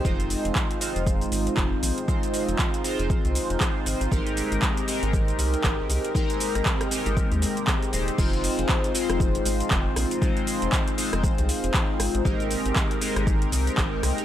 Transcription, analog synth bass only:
X:1
M:4/4
L:1/16
Q:"Swing 16ths" 1/4=118
K:Fm
V:1 name="Analog synth bass" clef=bass
F,,,2 z F,,, z3 F,,,2 z A,,, z F,,, z B,,, z | z3 F,,, z3 F,,, z C,, z F,,, z2 A,,, A,,, | A,,,2 z A,,, z3 A,,,2 z C,, z A,,, z C,, z | z3 A,,, z3 A,,, z E,, z4 E,,, z |
F,,,2 z F,,, z3 F,,,2 z A,,, z F,,, z B,,, z | z3 F,,, z3 F,,, z C,, z F,,, z2 A,,, A,,, | A,,,2 z A,,, z3 A,,,2 z C,, z A,,, z C,, z |]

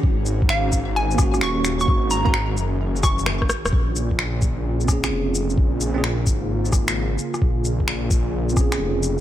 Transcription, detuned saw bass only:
X:1
M:4/4
L:1/16
Q:"Swing 16ths" 1/4=130
K:Bbm
V:1 name="Detuned saw bass" clef=bass
A,,,12 E,,,4 | A,,,4 A,,,2 G,,,8 z E,,, | B,,,12 F,,,4 | B,,,4 B,,,2 A,,,8 z2 |
B,,,12 F,,,4 |]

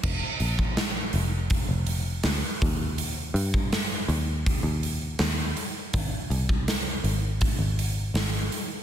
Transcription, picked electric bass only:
X:1
M:4/4
L:1/16
Q:1/4=81
K:Fdor
V:1 name="Picked electric bass" clef=bass
F,,, z B,,,4 F,,,3 F,,,3 D,, z E,,2- | E,,2 G,,4 E,,3 E,,3 E,,2 z2 | A,,, z C,,4 A,,,3 A,,,3 A,,,2 z2 |]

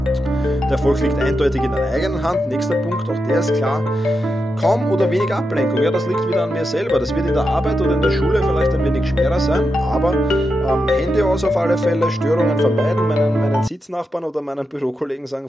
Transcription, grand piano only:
X:1
M:6/4
L:1/8
Q:1/4=158
K:Am
V:1 name="Grand piano"
z D z2 _E D z2 G z E z | z D z2 E D z c A z E z | z D z2 E D z c A z E z | z D z2 _E D z A G z E z |
z D z2 _E D z A G z E z | z D z2 E D z c A z E z |]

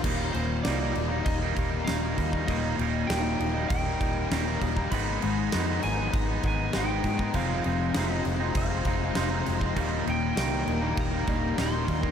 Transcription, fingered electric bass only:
X:1
M:4/4
L:1/8
Q:1/4=99
K:Eb
V:1 name="Fingered electric bass" clef=bass
E,,, E,,, C,, E,,, E,,, E,,, E,,, E,, | E,,, E,,, E,,, E,,, E,,, E,,, E,,, E,,, | A,,, A,,, F,, A,,, A,,, A,,, A,,, A,, | F,,, F,,, F,,, F,,, F,,, F,,, F,,, F,,, |
E,,, E,,, C,, E,,, E,,, E,,, E,,, E,, |]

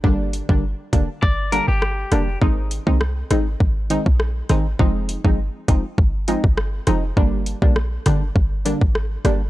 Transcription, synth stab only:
X:1
M:4/4
L:1/16
Q:1/4=101
K:Gphr
V:1 name="Synth stab"
[D,G,B,D]3 [D,G,B,D] z2 [D,G,B,D] z3 [D,G,B,D] z3 [D,G,B,D] z | [E,A,CE]3 [E,A,CE] z2 [E,A,CE] z3 [E,A,CE] z3 [E,A,CE] z | [F,A,CE]3 [F,A,CE] z2 [F,A,CE] z3 [F,A,CE] z3 [F,A,CE] z | [D,G,B,D]3 [D,G,B,D] z2 [D,G,B,D] z3 [D,G,B,D] z3 [D,G,B,D] z |]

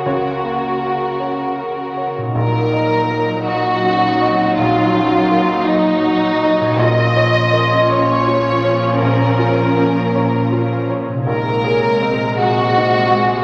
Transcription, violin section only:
X:1
M:6/8
L:1/8
Q:3/8=54
K:Ebdor
V:1 name="Violin section"
[GB]4- [GB] z | B3 G3 | F3 E3 | e3 d3 |
B4- B z | B3 G3 |]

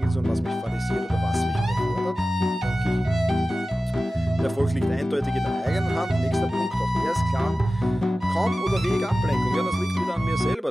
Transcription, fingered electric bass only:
X:1
M:7/8
L:1/8
Q:1/4=139
K:none
V:1 name="Fingered electric bass" clef=bass
E,,3 B,,,2 E,,2 | B,,,3 ^F,,2 B,,,2 | E,,3 B,,,2 E,,2 | E,,3 B,,,2 E,,2 |
E,,3 B,,,2 E,,2 | B,,,3 ^F,,2 B,,,2 | B,,,3 ^F,,2 B,,,2 |]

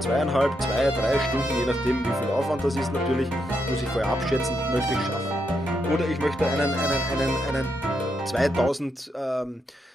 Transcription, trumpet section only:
X:1
M:4/4
L:1/8
Q:1/4=166
K:Fm
V:1 name="Trumpet section"
z3 =e f e2 c- | c B2 c3 z2 | z3 =e2 f e e- | =e2 g e4 z |
z3 =e f e2 c- | c B2 c3 z2 |]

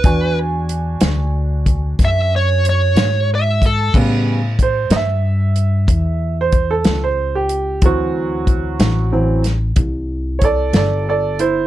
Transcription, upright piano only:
X:1
M:12/8
L:1/16
Q:3/8=62
K:Edor
V:1 name="Upright piano"
[DF^g]24 | [C,G,B,]2 z2 =c2 [^de]8- [de] c2 A2 c2 G3 | [E,F,=CF]8 [E,F,C]2 z6 [A^cd]2 [Ad]2 [Ad]2 [E=c]2 |]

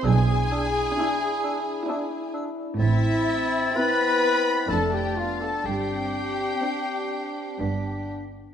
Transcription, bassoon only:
X:1
M:3/4
L:1/8
Q:1/4=63
K:Gmix
V:1 name="Bassoon"
D D D D D D | C4 D2 | D4 D z |]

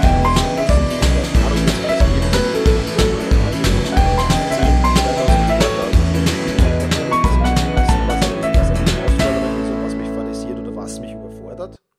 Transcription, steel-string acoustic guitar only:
X:1
M:4/4
L:1/8
Q:"Swing" 1/4=183
K:A
V:1 name="Steel-string acoustic guitar"
[E,,B,,E,G,DE] [E,G,DE] [E,,B,,E,G,DE] [E,G,DE] [E,G,DE] [E,G,DE] [E,,B,,E,G,DE] [E,G,DE] | [A,,E,A,CE] [A,CE] [A,,E,A,CE] [A,CE] [E,A,CE] [A,CE] [A,,E,A,CE] [A,CE] | [A,,E,A,CE] [A,CE] [A,,E,A,CE] [A,CE] [E,A,CE] [A,CE] [A,,E,A,CE] [A,CE] | [E,,B,,E,G,DE] [E,G,DE] [E,,B,,E,G,DE] [E,G,DE] [E,G,DE] [E,G,DE] [E,,B,,E,G,DE] [E,G,DE] |
[A,,E,A,CE] [A,CE] [A,,E,A,CE] [A,CE] [E,A,CE] [A,CE] [A,,E,A,CE] [A,CE] | [E,,B,,E,G,DE] [E,G,DE] [E,,B,,E,G,DE] [E,G,DE] [E,G,DE] [E,G,DE] [E,,B,,E,G,DE] [G,DE] | [A,,E,A,CE] [A,CE] [A,,E,A,CE] [A,CE] [E,A,CE] [A,CE] [A,,E,A,CE] [A,CE] | [A,,E,A,CE]8- |
[A,,E,A,CE]8 |]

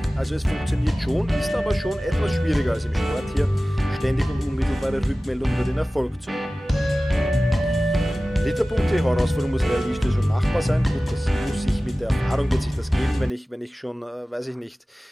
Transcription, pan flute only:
X:1
M:4/4
L:1/16
Q:1/4=72
K:D
V:1 name="Pan flute"
z6 d4 B4 A G- | G6- G z6 z B2 | c2 d2 d2 B8 A2 | G3 z B4 z8 |]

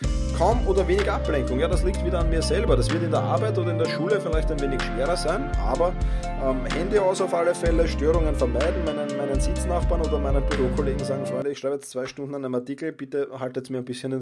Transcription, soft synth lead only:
X:1
M:4/4
L:1/16
Q:"Swing 16ths" 1/4=63
K:Cdor
V:1 name="Soft synth lead"
z4 d4 e3 c3 d2- | d2 e f8 z4 z | z4 d4 e3 c3 d2 |]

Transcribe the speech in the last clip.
kaum oder wenig Ablenkung. Ja, das liegt wieder an mir selber. Das wird in der Arbeit oder in der Schule vielleicht ein wenig schwerer sein, aber ähm, Handy aus auf alle Fälle, Störungen vermeiden, meinen, meinen Sitznachbarn oder meinen Bürokollegen sagen, Freunde, ich schreibe jetzt zwei Stunden an einem Artikel, bitte haltet mir ein bisschen den